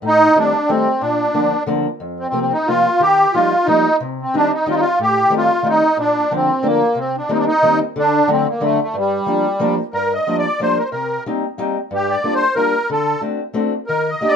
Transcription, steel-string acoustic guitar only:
0.02 0.27 A2 medium
0.35 0.53 D#3 medium
0.35 0.53 G3 soft
0.35 0.53 A3 medium
0.35 0.53 C4 medium
0.69 0.86 D#3 medium
0.69 0.86 G3 medium
0.69 0.87 A3 medium
0.69 0.86 C4 medium
1.01 1.26 A#2 medium
1.34 1.52 D3 soft
1.34 1.52 F3 soft
1.34 1.52 A#3 medium
1.34 1.52 D4 medium
1.66 1.85 D3 medium
1.66 1.85 F3 medium
1.66 1.85 A#3 medium
1.66 1.86 D4 medium
2.00 2.26 F2 medium
2.32 2.51 C3 medium
2.32 2.51 F3 soft
2.32 2.51 A#3 soft
2.32 2.51 C4 medium
2.68 2.85 C3 medium
2.68 2.85 F3 soft
2.68 2.85 A#3 medium
2.68 2.86 C4 medium
3.00 3.25 D#3 medium
3.34 3.52 F3 medium
3.34 3.52 G3 medium
3.34 3.52 A#3 soft
3.34 3.52 D#4 medium
3.67 3.84 F3 medium
3.67 3.85 G3 medium
3.67 3.85 A#3 medium
3.67 3.85 D#4 medium
4.00 4.25 C3 medium
4.34 4.51 D#3 medium
4.34 4.51 G3 medium
4.34 4.51 C4 medium
4.34 4.51 D#4 medium
4.66 4.83 D#3 medium
4.66 4.84 G3 medium
4.66 4.84 C4 medium
4.66 4.84 D#4 medium
4.99 5.24 A2 medium
5.30 5.49 D#3 medium
5.30 5.49 G3 medium
5.30 5.48 A3 medium
5.30 5.49 C4 medium
5.62 5.81 D#3 medium
5.62 5.82 G3 soft
5.62 5.82 A3 soft
5.62 5.82 C4 medium
5.97 6.22 A#2 medium
6.31 6.49 D3 soft
6.31 6.49 F3 medium
6.31 6.49 A#3 soft
6.31 6.49 D4 medium
6.63 6.81 D3 soft
6.63 6.81 F3 medium
6.63 6.81 A#3 soft
6.63 6.81 D4 medium
6.95 7.21 C3 medium
7.29 7.47 D#3 medium
7.29 7.47 G3 medium
7.29 7.47 A#3 medium
7.29 7.47 C4 medium
7.62 7.80 D#3 medium
7.62 7.80 G3 medium
7.62 7.80 A#3 medium
7.62 7.81 C4 medium
7.96 8.20 D3 medium
8.27 8.45 D3 medium
8.27 8.45 F#3 medium
8.27 8.46 A3 medium
8.27 8.46 D4 medium
8.60 8.78 D3 medium
8.60 8.78 F#3 medium
8.60 8.78 A3 soft
8.60 8.79 D4 medium
8.94 9.18 G2 medium
9.26 9.44 F3 medium
9.26 9.44 G3 soft
9.26 9.44 A#3 soft
9.26 9.45 D4 medium
9.59 9.77 F3 medium
9.59 9.78 G3 medium
9.59 9.78 A#3 medium
9.59 9.78 D4 medium
9.93 10.18 G2 medium
10.27 10.44 F3 medium
10.27 10.44 G3 soft
10.27 10.45 A#3 soft
10.27 10.45 D4 medium
10.60 10.77 F3 medium
10.60 10.77 G3 soft
10.60 10.77 A#3 soft
10.60 10.78 D4 medium
10.92 11.17 C3 medium
11.26 11.43 G3 medium
11.26 11.43 A#3 soft
11.26 11.44 C4 medium
11.26 11.43 D#4 medium
11.58 11.76 G3 medium
11.58 11.75 A#3 medium
11.58 11.76 C4 medium
11.58 11.76 D#4 medium
11.91 12.15 G2 medium
12.24 12.41 G3 medium
12.24 12.41 A#3 medium
12.24 12.42 D4 medium
12.24 12.42 F4 medium
12.56 12.73 G3 medium
12.56 12.74 A#3 medium
12.56 12.73 D4 medium
12.56 12.74 F4 medium
12.90 13.14 D3 medium
13.21 13.39 A3 medium
13.21 13.39 C4 soft
13.21 13.39 D4 soft
13.21 13.39 F#4 medium
13.54 13.72 A3 medium
13.54 13.72 C4 medium
13.54 13.72 D4 medium
13.54 13.72 F#4 medium
13.89 14.14 D#3 medium
14.21 14.36 A#3 medium
14.21 14.36 D4 soft
14.21 14.36 D#4 soft
14.21 14.36 G4 medium

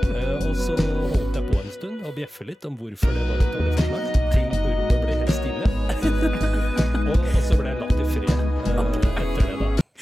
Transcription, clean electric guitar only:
0.01 0.58 F#3 medium
0.01 0.59 B3 medium
0.01 0.59 C#4 medium
0.01 0.58 F#4 medium
0.59 0.77 B3 soft
0.59 0.77 C#4 soft
0.59 0.78 F#4 medium
0.77 0.96 F#3 medium
0.77 0.97 B3 medium
0.77 0.96 C#4 medium
0.77 0.95 F#4 medium
0.97 1.14 B3 soft
0.97 1.15 C#4 soft
0.97 1.15 F#4 soft
1.15 1.34 F#3 medium
1.15 1.34 B3 medium
1.15 1.33 C#4 medium
1.15 1.32 F#4 medium
1.33 1.54 B3 soft
1.33 1.53 C#4 soft
1.33 1.52 F#4 soft
3.03 3.40 B2 medium
3.03 3.39 F#3 medium
3.03 3.41 D#4 medium
3.03 3.41 F#4 medium
3.40 3.59 F#3 medium
3.40 3.60 A#3 medium
3.40 3.59 D#4 medium
3.40 3.58 F#4 medium
3.59 3.77 A#3 soft
3.59 3.78 D#4 medium
3.59 3.78 F#4 soft
3.77 4.15 B2 medium
3.77 4.15 F#3 medium
3.77 4.16 A#3 medium
3.77 4.16 D#4 medium
3.77 4.16 F#4 medium
4.16 4.72 F#3 medium
4.16 4.73 A#3 medium
4.16 4.72 D#4 medium
4.16 4.70 F#4 medium
4.72 5.27 A#3 soft
4.72 5.28 D#4 soft
4.72 5.28 F#4 medium
5.28 5.47 B2 medium
5.28 5.47 F#3 medium
5.28 5.47 A#3 medium
5.28 5.46 D#4 medium
5.28 5.45 F#4 medium
5.46 5.65 A#3 soft
5.46 5.65 D#4 soft
5.46 5.65 F#4 medium
5.64 5.84 G#3 medium
5.64 5.84 B3 medium
5.64 5.84 D#4 medium
5.64 5.82 G#4 medium
5.84 6.01 B3 soft
5.84 6.02 D#4 medium
5.84 6.02 G#4 medium
6.02 6.38 G#3 medium
6.02 6.39 B3 medium
6.02 6.40 D#4 loud
6.02 6.41 G#4 medium
6.39 6.59 G#3 medium
6.39 6.59 B3 medium
6.39 6.58 D#4 medium
6.39 6.57 G#4 medium
6.58 6.77 B3 soft
6.58 6.77 D#4 soft
6.58 6.78 G#4 medium
6.77 7.13 G#3 medium
6.77 7.14 B3 medium
6.77 7.15 D#4 loud
6.77 7.15 G#4 loud
7.14 7.71 G#3 medium
7.14 7.72 B3 medium
7.14 7.71 D#4 medium
7.14 7.69 G#4 medium
7.71 8.26 B3 soft
7.71 8.27 D#4 medium
7.71 8.28 G#4 medium
8.27 8.46 G#3 medium
8.27 8.47 B3 medium
8.27 8.47 D#4 medium
8.27 8.45 G#4 medium
8.46 8.64 B3 soft
8.46 8.65 D#4 soft
8.46 8.65 G#4 medium
8.65 8.84 G#3 medium
8.65 8.84 B3 medium
8.65 8.85 D#4 medium
8.65 8.83 G#4 medium
8.84 9.02 B3 soft
8.84 9.04 D#4 medium
8.84 9.03 G#4 medium
9.03 9.40 E3 medium
9.03 9.40 B3 medium
9.03 9.41 C#4 medium
9.03 9.42 G#4 loud
9.41 9.60 E3 medium
9.41 9.60 B3 medium
9.41 9.59 C#4 medium
9.41 9.58 G#4 medium
9.59 9.77 B3 soft
9.59 9.77 C#4 soft
9.59 9.77 G#4 medium
9.77 9.81 E3 medium
9.77 9.81 B3 medium

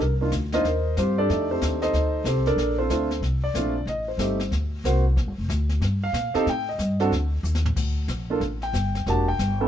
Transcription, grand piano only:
0.02 0.13 A#4 medium
0.21 0.31 A#3 medium
0.21 0.31 D4 medium
0.21 0.32 D#4 soft
0.21 0.32 F4 medium
0.54 0.64 A#3 medium
0.54 0.64 D4 medium
0.54 0.64 D#4 medium
0.54 0.64 F4 medium
0.54 0.94 A#4 medium
0.54 0.95 C5 medium
0.54 0.94 D#5 medium
0.99 1.18 C4 medium
0.99 1.18 F4 medium
0.99 1.17 G4 medium
0.99 1.17 C5 medium
1.18 1.28 D4 medium
1.18 1.29 G4 medium
1.18 1.48 A4 medium
1.18 1.48 D5 medium
1.29 1.78 A3 medium
1.29 1.78 D4 medium
1.29 1.78 D#4 medium
1.29 1.50 G4 medium
1.51 1.91 C4 medium
1.51 1.91 G4 medium
1.51 1.81 A4 medium
1.51 1.81 C5 medium
1.82 2.23 D#4 medium
1.82 2.23 A4 medium
1.82 2.23 C5 medium
1.82 2.23 D#5 medium
2.26 2.46 C4 medium
2.26 2.46 G4 medium
2.26 2.46 A4 medium
2.26 2.46 C5 medium
2.47 2.77 D4 medium
2.47 2.77 A4 medium
2.47 2.77 A#4 medium
2.47 2.77 D5 medium
2.78 2.88 C4 medium
2.78 2.89 F4 medium
2.78 3.20 A4 medium
2.78 3.20 C5 medium
2.90 3.08 A3 medium
2.90 3.08 C4 medium
2.90 3.09 D4 medium
2.90 3.09 F4 medium
3.44 3.85 D5 medium
3.55 3.73 A3 medium
3.55 3.74 C4 medium
3.55 3.74 D4 medium
3.55 3.74 F4 medium
3.89 4.08 D#5 medium
4.08 4.49 C5 medium
4.19 4.38 A3 medium
4.19 4.38 C4 soft
4.19 4.38 D#4 medium
4.19 4.39 G4 medium
4.85 5.03 A#3 medium
4.85 5.03 C4 medium
4.85 5.04 F#4 medium
4.85 5.04 C5 medium
6.04 6.44 F5 medium
6.34 6.45 C4 medium
6.34 6.45 D#4 medium
6.34 6.46 G4 medium
6.34 6.46 A4 medium
6.49 6.68 G5 medium
6.69 7.09 D#5 medium
7.00 7.11 C4 medium
7.00 7.11 D4 medium
7.00 7.11 F#4 medium
7.00 7.11 A4 medium
8.30 8.41 A#3 medium
8.30 8.41 D4 medium
8.30 8.41 F4 medium
8.30 8.41 A4 medium
8.63 9.04 G5 medium
9.08 9.25 A#3 medium
9.08 9.26 D4 medium
9.08 9.26 F#4 medium
9.08 9.26 G4 medium
9.08 9.28 A5 medium
9.28 9.67 G5 medium
9.60 9.67 B3 medium
9.60 9.67 C#4 medium
9.60 9.67 E4 medium
9.60 9.67 A4 medium

